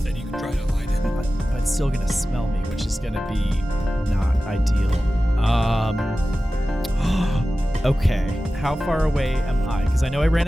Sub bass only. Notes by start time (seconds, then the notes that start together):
0.00 D1
0.52 D1
1.23 D1
3.35 D1
4.05 D1
4.22 C2
4.57 A1
5.63 D1
6.17 D1
6.88 D1
8.99 D1
9.70 D1
9.86 C2
10.22 A1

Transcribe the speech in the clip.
that you could try to hide in. but, but it's still gonna smell me, which is gonna be not ideal. Um. okay, how far away am I? Because I know I ran